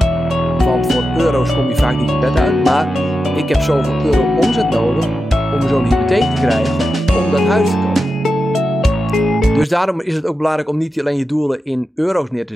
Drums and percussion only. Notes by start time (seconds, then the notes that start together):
0.01 kick, closed hi-hat
0.31 closed hi-hat
0.60 kick, closed hi-hat
0.89 snare, closed hi-hat
1.20 closed hi-hat
1.50 closed hi-hat
1.78 kick, closed hi-hat
2.08 closed hi-hat
2.37 kick, closed hi-hat
2.65 snare, closed hi-hat
2.96 closed hi-hat
3.25 closed hi-hat
3.54 kick, closed hi-hat
3.84 closed hi-hat
4.13 kick, closed hi-hat
4.42 snare, closed hi-hat
4.72 closed hi-hat
5.01 closed hi-hat
5.31 kick, closed hi-hat
5.61 closed hi-hat
5.91 kick, closed hi-hat
6.21 snare
6.35 snare
6.50 snare
6.64 snare
6.79 snare
6.93 snare
7.08 kick, crash
7.37 closed hi-hat
7.66 closed hi-hat
7.96 snare, closed hi-hat
8.25 closed hi-hat
8.55 closed hi-hat
8.85 kick, closed hi-hat
9.14 closed hi-hat
9.43 kick, closed hi-hat